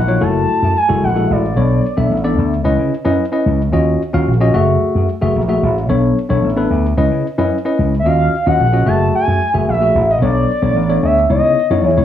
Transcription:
Already playing: slap bass A#1, analog synth lead F#5
0.08 tine electric piano F#3 D#4 F4 C#5
0.21 slap bass F#1, tine electric piano A3 E4 F#4 A4, analog synth lead A5
0.63 slap bass F#2
0.77 analog synth lead G#5
0.89 slap bass F#1, tine electric piano G#3 E4 F#4 A4
1.03 slap bass A#1, analog synth lead F#5
1.16 tine electric piano G#3 E4 F#4 A4
1.30 slap bass A1, analog synth lead D5
1.56 slap bass B1, tine electric piano B3 D4 A4 C#5
1.97 slap bass B1, tine electric piano B3 D4 A4 E5
2.11 slap bass A1
2.24 tine electric piano B3 D4 A4 D5
2.38 slap bass D2
2.64 slap bass C#2, tine electric piano C#4 E4 B4 D#5
2.79 slap bass C#3
3.05 slap bass F#2, tine electric piano C#4 E4 B4 D#5
3.32 tine electric piano C#4 E4 B4 D#5
3.46 slap bass C#2
3.72 slap bass D#2, tine electric piano C#4 F4 F#4 D#5
4.13 slap bass D#2, tine electric piano C#4 F4 F#4 F5
4.27 slap bass A#1
4.40 tine electric piano C#4 F4 F#4 D#5
4.54 slap bass F#1, tine electric piano A3 F#4 G#4 E5
4.95 slap bass F#2
5.21 slap bass F#1, tine electric piano A3 F#4 G#4 E5
5.36 slap bass A#1
5.48 tine electric piano A3 F#4 G#4 E5
5.63 slap bass A1
5.89 slap bass B1, tine electric piano B3 D4 A4 C#5
6.29 slap bass B1, tine electric piano B3 D4 A4 C#5
6.44 slap bass A1
6.57 tine electric piano B3 D4 A4 B4
6.70 slap bass D2
6.97 slap bass C#2, tine electric piano C#4 E4 B4 D#5
7.11 slap bass C#3
7.38 slap bass F#2, tine electric piano C#4 E4 B4 D#5
7.65 tine electric piano C#4 E4 B4 D#5
7.79 slap bass C#2
8.00 analog synth lead E5
8.05 slap bass D#2, tine electric piano C#4 F4 F#4 D#5, analog synth lead F5
8.46 slap bass D#2, tine electric piano C#4 F4 F#4 D#5, analog synth lead F#5
8.60 slap bass A#1
8.73 tine electric piano C#4 F4 F#4 D#5
8.86 slap bass F#1, tine electric piano A3 F#4 G#4 E5, analog synth lead A5
9.14 analog synth lead G#5, muted slap bass stroke
9.28 slap bass F#2
9.54 slap bass F#1, tine electric piano A3 F#4 G#4 E5
9.68 slap bass A#1, analog synth lead E5
9.81 tine electric piano A3 F#4 G#4 E5
9.95 slap bass A1
10.10 analog synth lead D#5
10.22 slap bass B1, tine electric piano B3 D4 A4 C#5, analog synth lead D5
10.62 slap bass B1, tine electric piano B3 D4 A4 C#5
10.76 slap bass A1
10.89 tine electric piano B3 D4 A4 C#5
11.03 slap bass D2, analog synth lead E5
11.30 slap bass C#2, tine electric piano B3 D#4 E4 C#5, analog synth lead D#5
11.43 slap bass C#3
11.70 slap bass F#2, tine electric piano B3 D#4 E4 C#5
11.84 slap bass E2, analog synth lead C#5
11.97 slap bass C#2, tine electric piano B3 D#4 E4 C#5

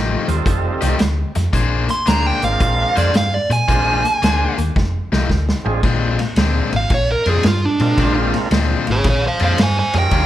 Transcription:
Already playing: fingered electric bass A1, overdriven electric guitar F3 A3 D#4 G4
0.27 fingered electric bass D#2, tonewheel organ G3 C4 D#4 F4 A4, muted overdriven electric guitar stroke, closed hi-hat
0.46 fingered electric bass F1, muted overdriven electric guitar stroke, kick, closed hi-hat
0.81 fingered electric bass C2, overdriven electric guitar F3 A3 D#4 G4, closed hi-hat
0.99 fingered electric bass D2, muted overdriven electric guitar stroke, snare, closed hi-hat
1.35 fingered electric bass F2, muted overdriven electric guitar stroke, snare, closed hi-hat
1.53 fingered electric bass A#1, overdriven electric guitar A#3 D4 G#4 C5, kick, snare, closed hi-hat
1.88 lead electric guitar C6, muted overdriven electric guitar stroke, closed hi-hat
2.06 fingered electric bass D2, overdriven electric guitar A#3 D4 G#4 C5, lead electric guitar A#5, snare, closed hi-hat
2.27 lead electric guitar G5
2.42 fingered electric bass G#1, tonewheel organ G#3 C4 D4 F4 A#4, lead electric guitar F5, muted overdriven electric guitar stroke, closed hi-hat
2.60 fingered electric bass A#1, muted overdriven electric guitar stroke, kick, closed hi-hat
2.96 fingered electric bass F2, overdriven electric guitar A#3 D4 G#4 C5, lead electric guitar D5, closed hi-hat
3.14 fingered electric bass G2, lead electric guitar F5, muted overdriven electric guitar stroke, snare, closed hi-hat
3.34 lead electric guitar D5
3.50 fingered electric bass A#2, lead electric guitar G#5, muted overdriven electric guitar stroke, closed hi-hat
3.68 fingered electric bass A#1, tonewheel organ G#3 C4 D4 F4 A#4, overdriven electric guitar A#3 D4 G#4 C5, kick, closed hi-hat
4.05 muted overdriven electric guitar stroke, closed hi-hat
4.22 fingered electric bass D2, overdriven electric guitar A#3 D4 G#4 C5, snare, closed hi-hat
4.58 fingered electric bass D#2, muted overdriven electric guitar stroke, closed hi-hat
4.76 fingered electric bass F1, muted overdriven electric guitar stroke, kick, snare
5.12 fingered electric bass C2, overdriven electric guitar F3 A3 D#4 G4, snare
5.29 fingered electric bass D2, muted overdriven electric guitar stroke, kick, snare
5.49 snare
5.64 fingered electric bass A1, tonewheel organ G#3 C4 D4 F4 G#4, muted overdriven electric guitar stroke
5.83 fingered electric bass A#1, overdriven electric guitar A#2 G#3 C4 D4, kick, crash
6.19 muted overdriven electric guitar stroke, snare, ride
6.36 fingered electric bass D2, overdriven electric guitar A#2 G#3 C4 D4, snare, ride
6.72 fingered electric bass G#1, lead electric guitar F5, muted overdriven electric guitar stroke, ride
6.90 fingered electric bass A#1, muted overdriven electric guitar stroke, kick, ride
6.94 lead electric guitar C#5
7.12 lead electric guitar A#4
7.26 fingered electric bass F2, overdriven electric guitar A#2 G#3 C4 D4, lead electric guitar G#4, ride
7.43 fingered electric bass G2, muted overdriven electric guitar stroke, snare, ride
7.47 lead electric guitar F4
7.65 lead electric guitar D4
7.80 fingered electric bass A#2, tonewheel organ G#3 C4 D4 F4 A#4, muted overdriven electric guitar stroke, ride
7.98 fingered electric bass A#1, overdriven electric guitar A#2 G#3 C4 D4, kick, snare, ride
8.34 muted overdriven electric guitar stroke, snare, ride
8.51 fingered electric bass D2, overdriven electric guitar A#2 G#3 C4 D4, snare, ride
8.87 fingered electric bass G#1, muted overdriven electric guitar stroke, ride
8.91 lead electric guitar G#4 C#5
9.04 fingered electric bass A#1, muted overdriven electric guitar stroke, kick, snare, ride
9.08 lead electric guitar G#4 C#5
9.27 lead electric guitar C5 F5
9.39 fingered electric bass F2, overdriven electric guitar A#2 G#3 C4 D4, ride
9.44 lead electric guitar C5 F5
9.58 fingered electric bass G2, muted overdriven electric guitar stroke, snare, ride
9.62 lead electric guitar C5 G#5
9.79 lead electric guitar C5 G#5
9.93 fingered electric bass F2, tonewheel organ G3 C#4 D#4 F4 A#4, muted overdriven electric guitar stroke, snare, ride
9.98 lead electric guitar G5
10.11 fingered electric bass D#2, overdriven electric guitar D#3 G3 C#4 F4, kick, ride

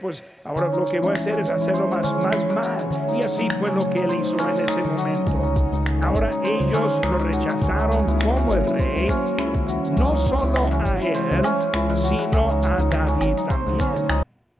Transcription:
0.56 ambient pad E3, santur C#4, darbuka dum, shaker
0.73 santur D#4, shaker
0.87 shaker
0.96 ambient pad G#3
1.02 tine electric piano E3 G#3 C#4, ambient pad C#4, santur E4, shaker
1.15 ambient pad G#4, finger snap, shaker
1.31 santur C#4, darbuka tek, shaker
1.43 tine electric piano E3 G#3 C#4, shaker
1.61 santur E4, shaker
1.74 santur C5, shaker
1.91 darbuka ka, shaker
2.03 santur C#4, darbuka tek, darbuka dum, shaker
2.20 darbuka ka, shaker
2.32 santur E4, finger snap, shaker
2.50 darbuka tek, shaker
2.62 santur F#4, shaker
2.79 darbuka tek, shaker
2.90 ambient pad C#3, santur C#4, darbuka dum, shaker
3.08 santur D#4, darbuka tek, shaker
3.21 ambient pad F#3, shaker
3.37 tine electric piano F#3 A3 D#4, santur D#4, darbuka ka, shaker
3.47 ambient pad A3, finger snap, shaker
3.57 ambient pad D#5
3.61 ambient pad D#4
3.67 santur C#4, ambient pad A4, darbuka tek, shaker
3.77 tine electric piano F#3 A3 D#4, shaker
3.96 santur D#4, shaker
4.09 santur C5, shaker
4.25 darbuka ka, shaker
4.38 santur C#4, finger snap, darbuka tek, shaker
4.55 darbuka ka, shaker
4.68 santur D#4, finger snap, shaker
4.85 darbuka ka, darbuka dum, shaker
4.97 santur F#4, darbuka ka, shaker
5.15 shaker
5.26 analog synth bass C#2, ambient pad D#3, santur C#4, kick, darbuka dum, shaker
5.43 santur D#4, shaker
5.56 kick, shaker
5.64 ambient pad G#3 G#4
5.71 analog synth bass C#2, tine electric piano G#3 C#4 D#4, santur D#4, shaker
5.79 ambient pad C#4
5.86 finger snap, shaker
6.02 santur C#4, darbuka tek, shaker
6.13 analog synth bass G#1, tine electric piano G#3 C#4 D#4, kick, shaker
6.31 santur D#4, shaker
6.44 santur C5, shaker
6.60 analog synth bass C#2, darbuka ka, shaker
6.73 santur C#4, darbuka tek, darbuka dum, shaker
6.90 darbuka ka, shaker
7.03 analog synth bass C#2, santur D#4, finger snap, shaker
7.19 darbuka tek, shaker
7.32 santur F#4, shaker
7.49 darbuka tek, shaker
7.61 analog synth bass C#2, ambient pad F#3, santur C#4, kick, darbuka dum, shaker
7.77 santur D#4, ambient pad A#4, darbuka tek, shaker
7.88 ambient pad A#3, shaker
8.07 analog synth bass C#2, tine electric piano A#3 C#4 F#4, santur E4, darbuka ka, shaker
8.21 finger snap, shaker
8.37 santur C#4, darbuka tek, shaker
8.49 analog synth bass G#1, tine electric piano A#3 C#4 F#4, shaker
8.67 santur E4, shaker
8.79 santur C5, kick, shaker
8.95 analog synth bass C#2, darbuka ka, shaker
9.08 tine electric piano A#3 C#4 F#4, santur C#4, finger snap, kick, darbuka tek, shaker
9.25 darbuka ka, shaker
9.38 analog synth bass C#2, santur E4, finger snap, shaker
9.53 kick, darbuka ka, darbuka dum, shaker
9.67 tine electric piano E3 G#3 C#4, santur F#4, darbuka ka, shaker
9.85 shaker
9.96 analog synth bass C#2, ambient pad E3, santur C#4, kick, closed hi-hat, shaker
10.14 ambient pad G#3, santur D#4, shaker
10.26 kick, shaker
10.42 analog synth bass C#2, santur E4, shaker
10.56 finger snap, closed hi-hat, low woodblock, shaker
10.71 santur C#4, closed hi-hat, darbuka tek, shaker
10.85 analog synth bass G#1, ambient pad G#4, kick, shaker
11.02 santur E4, closed hi-hat, shaker
11.15 santur C5, closed hi-hat, shaker
11.31 analog synth bass C#2, darbuka ka, shaker
11.43 santur C#4, darbuka tek, low woodblock, shaker
11.60 closed hi-hat, darbuka ka, shaker
11.73 analog synth bass C#2, santur E4, finger snap, closed hi-hat, shaker
11.90 closed hi-hat, darbuka tek, shaker
12.04 santur F#4, shaker
12.19 darbuka tek, shaker
12.32 analog synth bass C#2, ambient pad F#3, santur C#4, kick, closed hi-hat, low woodblock, shaker
12.48 santur D#4, darbuka tek, shaker
12.57 ambient pad A3
12.62 shaker
12.78 analog synth bass C#2, santur D#4, ambient pad D#4, darbuka ka, shaker
12.91 finger snap, closed hi-hat, darbuka dum, shaker
13.07 santur C#4, ambient pad D#5, closed hi-hat, darbuka tek, shaker
13.20 analog synth bass G#1, low woodblock, shaker
13.37 santur D#4, ambient pad A4, closed hi-hat, shaker
13.50 santur C5, kick, closed hi-hat, shaker
13.66 analog synth bass C#2, darbuka ka, shaker
13.79 santur C#4, finger snap, kick, darbuka tek, darbuka dum, shaker
13.95 closed hi-hat, darbuka ka, darbuka dum, shaker
14.09 analog synth bass C#2, santur D#4, finger snap, closed hi-hat, low woodblock, shaker

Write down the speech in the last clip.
Pues ahora lo que voy a hacer es hacerlo más, más mal. Y así fue lo que él hizo en ese momento. Ahora ellos lo rechazaron como el rey, no solo a él, sino a David también.